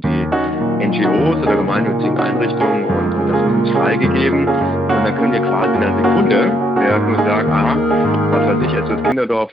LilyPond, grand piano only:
<<
  \new Staff \with { instrumentName = "Grand piano" } { \time 4/4 \key ees \minor \tempo 4 = 105 r8 <des' ees' ges'>16 r8. <ees' f'>16 <des' ees' ges'>16 r8 <des' ees' aes'>16 r8. <ees' ges'>16 <des' ees' ges'>16 | r8 <bes des' aes'>16 r8. <des' aes'>16 <bes des' aes'>16 r8 <bes des' aes'>16 r8. <des' ees'>16 <bes des' aes'>16 | r8 <bes des' ges'>16 r8. <des' ges'>16 <bes des' ges'>16 r8 <bes des' ges'>16 r8. <des' ges'>16 <bes des' ges'>16 | r8 <bes ees' aes'>16 r8. <ees' aes'>16 <bes ees' aes'>16 r8 <bes ees' f'>16 r8. <ees' aes'>16 <bes ees' aes'>16 | }
  \new Staff \with { instrumentName = "Grand piano" } { \clef bass \time 4/4 \key ees \minor ees,4 bes,4 ees,4 bes,4 | bes,4 f,4 bes,4 f,4 | ges,4 des4 ges,4 des4 | aes,4 ees,4 aes,4 ees,4 | }
>>